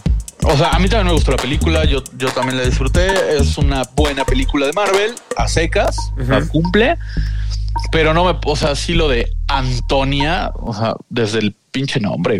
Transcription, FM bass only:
0, 0, Header, 1, 2, 480
1, 0, Start_track
1, 0, Tempo, 444444
1, 64, Time_signature, 4, 2, 24, 8
1, 11525, End_track
2, 0, Start_track
2, 0, Title_t, "FM bass"
2, 0, Program_c, 0, 39
2, 63, Note_on_c, 0, 32, 98
2, 194, Note_off_c, 0, 32, 0
2, 782, Note_on_c, 0, 32, 92
2, 1483, Note_off_c, 0, 32, 0
2, 1743, Note_on_c, 0, 39, 84
2, 1958, Note_off_c, 0, 39, 0
2, 1983, Note_on_c, 0, 27, 96
2, 2114, Note_off_c, 0, 27, 0
2, 2942, Note_on_c, 0, 32, 87
2, 3158, Note_off_c, 0, 32, 0
2, 3183, Note_on_c, 0, 27, 101
2, 3314, Note_off_c, 0, 27, 0
2, 3662, Note_on_c, 0, 39, 86
2, 3793, Note_off_c, 0, 39, 0
2, 3902, Note_on_c, 0, 27, 102
2, 4033, Note_off_c, 0, 27, 0
2, 4622, Note_on_c, 0, 27, 91
2, 4863, Note_off_c, 0, 27, 0
2, 5823, Note_on_c, 0, 32, 84
2, 7726, Note_off_c, 0, 32, 0
2, 7742, Note_on_c, 0, 32, 88
2, 9645, Note_off_c, 0, 32, 0
2, 9661, Note_on_c, 0, 27, 88
2, 11525, Note_off_c, 0, 27, 0
2, 11525, End_track
0, 0, End_of_file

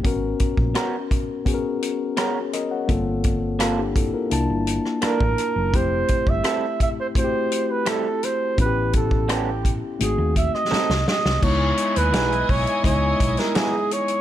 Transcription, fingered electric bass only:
0, 0, Header, 1, 3, 480
1, 0, Start_track
1, 0, Tempo, 710900
1, 30, Time_signature, 4, 2, 24, 8
1, 9589, End_track
2, 0, Start_track
2, 0, Title_t, "Fingered electric bass"
2, 0, Program_c, 0, 33
2, 34, Note_on_c, 0, 32, 85
2, 222, Note_off_c, 0, 32, 0
2, 390, Note_on_c, 0, 34, 68
2, 485, Note_off_c, 0, 34, 0
2, 1954, Note_on_c, 0, 31, 93
2, 2766, Note_off_c, 0, 31, 0
2, 2914, Note_on_c, 0, 36, 90
2, 3008, Note_off_c, 0, 36, 0
2, 3036, Note_on_c, 0, 31, 74
2, 3224, Note_off_c, 0, 31, 0
2, 3516, Note_on_c, 0, 33, 74
2, 3610, Note_off_c, 0, 33, 0
2, 3753, Note_on_c, 0, 30, 82
2, 3876, Note_off_c, 0, 30, 0
2, 3876, Note_on_c, 0, 29, 90
2, 4064, Note_off_c, 0, 29, 0
2, 4234, Note_on_c, 0, 31, 61
2, 4328, Note_off_c, 0, 31, 0
2, 5796, Note_on_c, 0, 33, 83
2, 6608, Note_off_c, 0, 33, 0
2, 6758, Note_on_c, 0, 32, 89
2, 6851, Note_off_c, 0, 32, 0
2, 6875, Note_on_c, 0, 39, 84
2, 7064, Note_off_c, 0, 39, 0
2, 7357, Note_on_c, 0, 36, 75
2, 7450, Note_off_c, 0, 36, 0
2, 7598, Note_on_c, 0, 36, 80
2, 7691, Note_off_c, 0, 36, 0
2, 7716, Note_on_c, 0, 37, 81
2, 7904, Note_off_c, 0, 37, 0
2, 8080, Note_on_c, 0, 39, 67
2, 8201, Note_off_c, 0, 39, 0
2, 8201, Note_on_c, 0, 35, 78
2, 8387, Note_off_c, 0, 35, 0
2, 8436, Note_on_c, 0, 35, 75
2, 8530, Note_off_c, 0, 35, 0
2, 8674, Note_on_c, 0, 37, 84
2, 8863, Note_off_c, 0, 37, 0
2, 8917, Note_on_c, 0, 35, 74
2, 9010, Note_off_c, 0, 35, 0
2, 9589, End_track
3, 0, Start_track
3, 0, Title_t, "Muted fingered electric bass strokes"
3, 3394, Note_on_c, 9, 29, 38
3, 3462, Note_off_c, 9, 29, 0
3, 7236, Note_on_c, 9, 29, 39
3, 7304, Note_off_c, 9, 29, 0
3, 9589, End_track
0, 0, End_of_file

